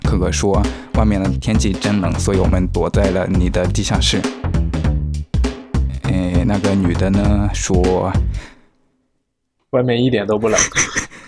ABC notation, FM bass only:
X:1
M:4/4
L:1/16
Q:"Swing 16ths" 1/4=100
K:C
V:1 name="FM bass" clef=bass
D,,3 z3 C,,2 C,, B,,, B,,, z2 G,,, F,,, ^F,,, | F,,,3 z3 G,,,2 G,,, A,,, A,,, z2 F,,, E,, _E,, | D,,3 z3 C,,2 C,, B,,, B,,, z2 G,,, F,,, ^F,,, | F,,,3 z3 G,,,2 z8 |]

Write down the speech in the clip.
克克说外面的天气真冷，所以我们躲在了你的地下室。诶，那个女的呢说外面一点都不冷。